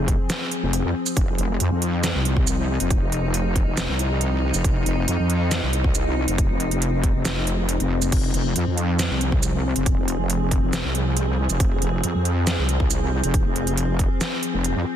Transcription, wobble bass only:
0.00 0.18 F1 loud
0.63 0.83 F1 loud
0.85 0.93 F2 medium
1.17 1.37 F1 medium
1.38 1.58 F1 loud
1.60 1.70 F2 loud
1.71 2.13 F2 loud
2.15 2.78 C2 medium
2.80 3.00 F1 medium
3.02 3.65 F1 loud
3.67 3.87 F1 loud
3.89 4.52 C2 loud
4.54 4.63 F1 medium
4.64 4.85 F1 loud
4.86 5.06 F1 loud
5.08 5.18 F2 loud
5.19 5.61 F2 loud
5.63 6.26 C2 medium
6.28 6.48 F1 medium
6.50 7.13 F1 loud
7.15 7.78 F1 loud
7.80 8.11 F1 loud
8.12 8.32 F1 loud
8.34 8.54 F1 loud
8.56 8.65 F2 loud
8.67 9.09 F2 loud
9.11 9.74 C2 medium
9.76 9.96 F1 loud
9.97 10.61 F1 loud
10.63 10.83 F1 loud
10.84 11.48 C2 loud
11.50 11.58 F1 loud
11.60 11.80 F1 loud
11.82 12.02 F1 loud
12.04 12.13 F2 loud
12.15 12.57 F2 loud
12.58 13.22 C2 loud
13.24 13.44 F1 loud
13.45 14.09 F1 loud
14.54 14.74 F1 loud
14.76 14.85 F2 loud

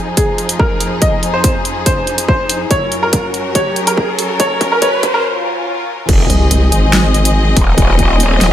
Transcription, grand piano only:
0.17 0.45 G#4 medium
0.59 0.88 A#4 medium
1.02 1.23 D#5 medium
1.34 1.55 C5 medium
1.86 2.14 C5 medium
2.28 2.57 C5 medium
2.71 2.92 C#5 medium
3.03 3.24 A#4 medium
3.55 3.76 C#5 medium
3.87 4.08 A#4 medium
4.40 4.61 C#5 loud
4.72 4.80 A#4 medium
4.82 5.03 C#5 loud
5.14 5.23 A#4 medium

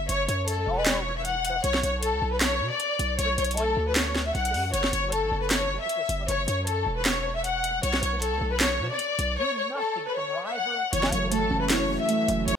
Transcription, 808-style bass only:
0.09 0.28 F#1 loud
0.28 0.66 F#2 loud
0.67 1.60 E1 loud
1.64 1.82 B1 loud
1.83 2.14 B1 loud
2.13 2.21 C#2 loud
2.22 2.62 B1 loud
2.61 2.70 B2 loud
2.99 3.18 B1 loud
3.19 3.37 B1 loud
3.38 3.75 B1 loud
3.77 4.33 D2 loud
4.35 4.56 B1 loud
4.54 4.73 F#2 loud
4.74 4.92 F#1 loud
4.93 5.24 F#1 loud
5.22 5.31 G#1 loud
5.32 5.79 F#1 loud
6.09 6.28 F#1 loud
6.28 6.47 F#1 loud
6.48 6.85 F#2 loud
6.86 7.79 E1 loud
7.83 8.02 B1 loud
8.03 8.34 B1 loud
8.32 8.41 C#2 loud
8.41 8.82 B1 loud
8.80 8.90 B2 loud
9.19 9.37 B1 loud
10.93 11.11 F#1 loud
11.12 11.43 F#1 loud
11.42 11.51 G#1 loud
11.51 11.98 F#1 loud
12.28 12.47 F#1 loud
12.48 12.55 F#1 loud

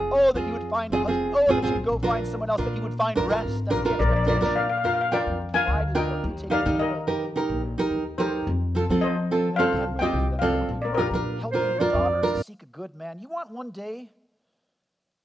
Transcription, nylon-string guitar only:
0.00 0.12 C4 medium
0.00 0.13 F4 medium
0.00 0.13 G#4 medium
0.35 0.69 C4 medium
0.35 0.70 F4 medium
0.35 0.70 G#4 medium
0.92 1.01 C4 medium
0.92 1.01 F4 medium
0.92 1.01 G#4 medium
1.07 1.32 C4 medium
1.07 1.32 F4 medium
1.07 1.33 G#4 medium
1.49 1.57 C4 medium
1.49 1.58 F4 medium
1.49 1.58 G#4 loud
1.62 1.76 C4 medium
1.62 1.76 F4 medium
1.62 1.76 G#4 medium
2.03 2.37 D4 medium
2.03 2.37 F4 medium
2.03 2.38 A#4 medium
2.58 2.93 D4 medium
2.58 2.93 F4 medium
2.58 2.93 A#4 medium
3.16 3.24 D4 medium
3.16 3.25 F4 medium
3.16 3.25 A#4 medium
3.29 3.55 D4 medium
3.29 3.55 F4 medium
3.29 3.55 A#4 medium
3.70 3.80 D4 medium
3.70 3.80 F4 medium
3.70 3.80 A#4 loud
3.85 3.99 D4 medium
3.85 3.99 F4 medium
3.85 3.99 A#4 medium
4.26 4.36 D4 medium
4.26 4.36 F4 medium
4.26 4.37 A#4 medium
4.41 4.67 D4 medium
4.41 4.67 F4 medium
4.41 4.67 A#4 medium
4.84 5.01 D4 medium
4.84 5.01 F4 medium
4.84 5.01 A#4 medium
5.11 5.37 D4 medium
5.11 5.37 F4 medium
5.11 5.38 A#4 medium
5.54 5.79 D4 medium
5.54 5.79 F4 medium
5.54 5.79 A#4 medium
5.95 6.23 D4 medium
5.95 6.23 F4 medium
5.95 6.23 A#4 medium
6.50 6.59 D#4 medium
6.50 6.59 G4 medium
6.50 6.60 A#4 medium
6.66 6.91 D#4 medium
6.66 6.91 G4 medium
6.66 6.91 A#4 medium
7.07 7.24 D#4 medium
7.07 7.25 G4 medium
7.07 7.25 A#4 medium
7.36 7.60 D#4 medium
7.36 7.61 G4 medium
7.36 7.61 A#4 medium
7.78 8.03 D#4 medium
7.78 8.03 G4 medium
7.78 8.03 A#4 loud
8.18 8.46 D#4 medium
8.18 8.47 G4 medium
8.18 8.47 A#4 medium
8.75 8.83 C4 medium
8.75 8.84 F4 medium
8.75 8.84 A4 medium
8.90 9.15 C4 medium
8.90 9.15 F4 medium
8.90 9.15 A4 medium
9.31 9.48 C4 medium
9.31 9.48 F4 medium
9.31 9.48 A4 medium
9.59 9.84 C4 medium
9.59 9.84 F4 medium
9.59 9.84 A4 medium
10.01 10.26 C4 medium
10.01 10.26 F4 medium
10.01 10.26 G4 medium
10.41 10.69 C4 medium
10.41 10.69 F4 medium
10.41 10.70 A4 medium
10.97 11.06 D4 medium
10.97 11.06 F4 medium
10.97 11.07 A#4 medium
11.13 11.37 D4 medium
11.13 11.38 F4 medium
11.13 11.38 A#4 medium
11.53 11.70 D4 medium
11.53 11.71 F4 medium
11.53 11.71 A#4 medium
11.80 12.06 D4 medium
11.80 12.06 F4 medium
11.80 12.06 A#4 medium
12.23 12.43 D4 medium
12.23 12.43 F4 medium
12.23 12.43 A#4 medium

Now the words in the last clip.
Oh, that you would find a husband. Oh, that you would go find someone else, that you would find rest. That's the expectation. Be provided for, you'd be taken care of. Men and women, for that matter. When you are helping your daughters seek a good man, you want one day